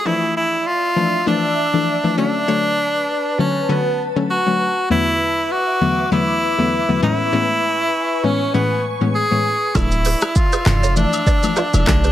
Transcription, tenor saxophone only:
X:1
M:4/4
L:1/8
Q:"Swing 16ths" 1/4=99
K:Dlyd
V:1 name="Tenor saxophone"
E E =F2 D3 D- | D3 C B, z F2 | E2 F2 E3 E- | E3 C B, z G2 |
E2 =F2 D3 D |]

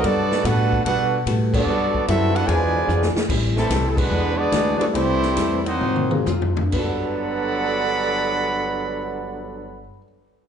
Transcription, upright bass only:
X:1
M:4/4
L:1/8
Q:"Swing" 1/4=141
K:G
V:1 name="Upright bass" clef=bass
G,,2 A,,2 B,,2 A,,2 | G,,2 F,,2 E,,2 =F,, z | A,,,2 C,,2 E,,2 D,, z | C,,2 E,,2 _A,,2 =F,,2 |
G,,,8- | G,,,8 |]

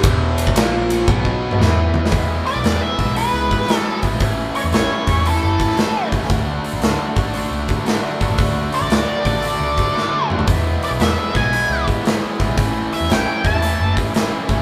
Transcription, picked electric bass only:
X:1
M:4/4
L:1/16
Q:"Swing" 1/4=115
K:Emix
V:1 name="Picked electric bass" clef=bass
E,,,4 ^A,,,4 B,,,4 E,,4 | E,,2 z B,,, E,, z B,,,3 C,,2 z4 ^A,,, | A,,,2 z E,, A,,, z E,,3 F,,,2 z4 A,,, | D,,2 z A,,, D,, z A,,,3 C,,2 z4 A,,, |
D,,2 z A,,, D,, z A,,,3 C,,2 z4 D,, | E,,2 z B,,, E,, z B,,,3 C,,2 z4 B,,, | A,,,2 z E,, A,,, z E,,3 F,,,2 z4 C,, |]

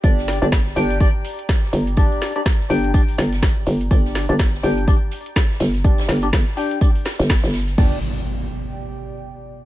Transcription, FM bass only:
X:1
M:4/4
L:1/16
Q:"Swing 16ths" 1/4=124
K:Gm
V:1 name="FM bass" clef=bass
G,,,3 G,,,3 G,,,4 z4 G,,,2- | G,,,2 z4 G,,,4 G,,,4 G,,,2 | G,,,3 G,,,3 G,,,4 z4 G,,,2- | G,,,2 G,,,2 G,,, z6 G,,,2 G,,,3 |
G,,,2 z12 z2 |]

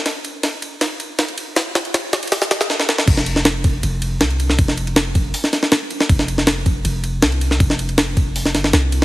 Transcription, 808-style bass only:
X:1
M:4/4
L:1/8
Q:1/4=159
K:Cphr
V:1 name="808-style bass" clef=bass
z8 | z8 | F,,,4 F,,,2 C,,2 | F,,,4 z4 |
F,,,4 F,,,2 C,,2 | F,,,4- F,,, G,,, C,,2 |]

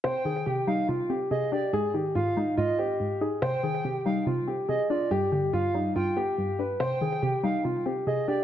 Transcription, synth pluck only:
X:1
M:4/4
L:1/8
Q:1/4=142
K:Cm
V:1 name="Synth pluck" clef=bass
C, E, C, G, C, C C, D | A,, E, A,, A, A,, C A,, E | C, E, C, G, C, C C, D | G,, D, G,, G, G,, =B, G,, D |
C, E, C, G, C, C C, D |]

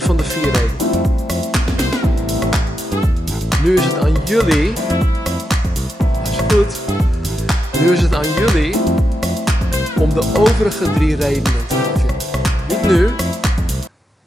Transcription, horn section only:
X:1
M:4/4
L:1/16
Q:"Swing 16ths" 1/4=121
K:Am
V:1 name="Horn section"
z2 c3 z8 z c2 | z6 z A2 z4 z G2 | z6 z E4 z4 z | z6 z A2 z4 z c2 |
z2 c3 z8 z c2 | z6 z A2 z4 z G2 | z6 z E4 z4 z |]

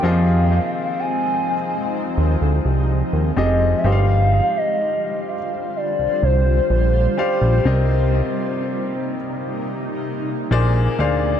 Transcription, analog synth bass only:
X:1
M:4/4
L:1/16
Q:1/4=63
K:Cm
V:1 name="Analog synth bass" clef=bass
F,,3 z6 E,, D,, C,,2 E,, F,,,2 | G,,,3 z6 C,, C,,2 B,,,2 z B,,, | C,,3 z8 z B,,,2 D,,2 |]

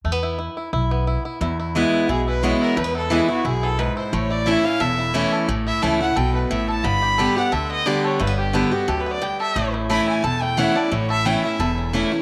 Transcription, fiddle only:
X:1
M:4/4
L:1/8
Q:"Swing" 1/4=177
K:Amix
V:1 name="Fiddle"
z8 | z4 ^G B c _B | B A ^G F G A B =c | c d e =f e3 z |
z e a f g B e a | b3 f e ^d =d c | B G E F (3G B d g e- | e z b ^g a =g f d |
c e g e3 z2 |]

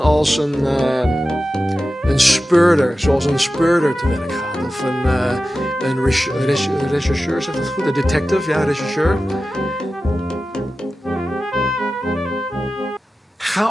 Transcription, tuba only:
X:1
M:2/4
L:1/8
Q:"Swing 16ths" 1/4=120
K:none
V:1 name="Tuba" clef=bass
G,,,2 D,,2 | _E,,2 G,,2 | C,,2 G,,2 | F,,2 C,, z |
F,,2 F,, z | G,,2 D,, z | G,, B,, G,, F,, | F,,2 C,, z |
F,,2 F,, z | G,,2 D,, z | F,,2 C,, z | F,,2 C,, z |
F,,2 C,, z |]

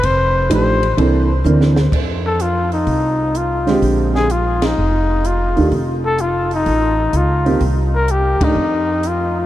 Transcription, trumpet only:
X:1
M:4/4
L:1/8
Q:"Swing" 1/4=127
K:Fmix
V:1 name="Trumpet"
c2 c2 z4 | z A F E3 F2 | z _A F E3 F2 | z A F E3 F2 |
z B G E3 F2 |]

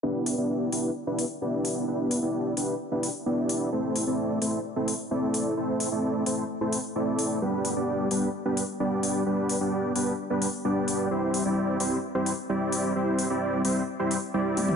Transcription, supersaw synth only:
X:1
M:4/4
L:1/16
Q:1/4=130
K:Em
V:1 name="Supersaw synth"
[B,DEGB]3 [B,DEGd]3 [B,DEGB]2 z [B,DEGB]2 z [B,DEGd]4 | [B,DEGB]3 [B,DEGd]3 [B,DEGB]2 z [B,DEGB]2 z [B,DEGd]4 | [A,CEAc]3 [A,CEAd]3 [A,CEAc]2 z [A,CEAc]2 z [A,CEAd]4 | [A,CEAc]3 [A,CEAd]3 [A,CEAc]2 z [A,CEAc]2 z [A,CEAd]4 |
[G,B,DGB]3 [G,B,DGd]3 [G,B,DGB]2 z [G,B,DGB]2 z [G,B,DGd]4 | [G,B,DGB]3 [G,B,DGd]3 [G,B,DGB]2 z [G,B,DGB]2 z [G,B,DGd]4 | [G,CEGc]3 [G,CEGd]3 [G,CEGc]2 z [G,CEGc]2 z [G,CEGd]4 | [G,CEGc]3 [G,CEGd]3 [G,CEGc]2 z [G,CEGc]2 z [G,CEGd]4 |]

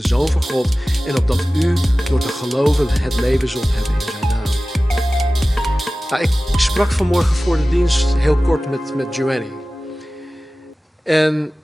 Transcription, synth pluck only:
X:1
M:4/4
L:1/16
Q:"Swing 16ths" 1/4=134
K:Bbdor
V:1 name="Synth pluck"
z16 | z16 | z4 z a2 z4 f f f f z | z b b z b6 c'3 z3 |
z16 | z16 |]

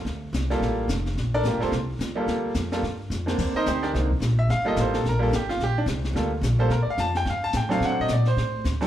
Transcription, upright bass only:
X:1
M:4/4
L:1/8
Q:"Swing" 1/4=216
K:Gm
V:1 name="Upright bass" clef=bass
D,,2 C,,2 A,,,2 F,,,2 | B,,,2 (3A,,, G,,, F,,, C,,2 ^C,,2 | D,,2 F,,2 G,,2 F,,2 | E,, z D,,2 C,,2 B,,,2 |
G,,,2 A,,,2 B,,,2 G,,,2 | B,,,2 C,,2 D,,2 B,,,2 | B,, z F,,2 G,,2 A,,2 | (3D, C, A,, B,,2 A,,2 D,,2 |]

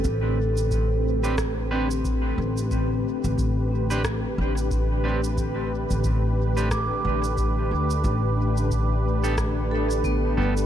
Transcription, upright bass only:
X:1
M:4/4
L:1/16
Q:"Swing 16ths" 1/4=90
K:Am
V:1 name="Upright bass" clef=bass
A,,,12- A,,,2 A,,,2- | A,,,2 z A,,,6 z A,,,6- | A,,,3 A,,,6 z A,,,4 D,,2 | A,,,12- A,,,2 G,,,2 |]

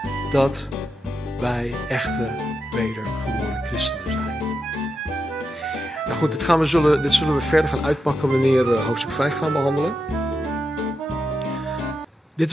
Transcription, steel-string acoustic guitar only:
X:1
M:3/4
L:1/16
Q:"Swing" 1/4=179
K:G
V:1 name="Steel-string acoustic guitar"
[D,F,B,DG]2 [B,DG]2 [D,F,B,DG] z3 [D,F,B,DG] z3 | [D,F,B,DG]2 [B,DG]2 [D,F,B,DG] z3 [D,F,B,DG] z3 | [D,A,CFA]2 [CFA]2 [D,A,CFA] z3 [D,A,CFA] z3 | [C,G,C_EGd]2 [CEGd]2 [C,G,CEGd] z3 [C,G,CEGd] z3 |
[D,A,CFA]2 [CFA]2 [D,A,CFA] z3 [D,A,CFA] z3 | [E,B,DG]2 [B,DG]2 [E,B,DG] z3 [E,B,DG] z3 | [E,G,CEA]2 [CEA]2 [E,G,CEA] z3 [E,G,CEA] z3 | [D,G,CDG]2 [CDG]2 [D,G,CDG] z3 [D,G,CDG] z3 |
[D,F,B,DG]2 [B,DG]2 [D,F,B,DG] z3 [D,F,B,DG] z3 | [D,F,B,DG]2 [B,DG]2 [D,F,B,DG] z3 [D,F,B,DG] z3 | [D,A,CFA]2 [CFA]2 [D,A,CFA] z3 [D,A,CFA] z3 | [C,G,C_EGd]2 [CEGd]2 [C,G,CEGd] z3 [C,G,CEGd] z3 |]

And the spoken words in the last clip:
dat wij echte wedergeboren christenen zijn. Nou goed, dit, gaan we zullen, dit zullen we verder gaan uitpakken wanneer we hoofdstuk 5 gaan behandelen. Dit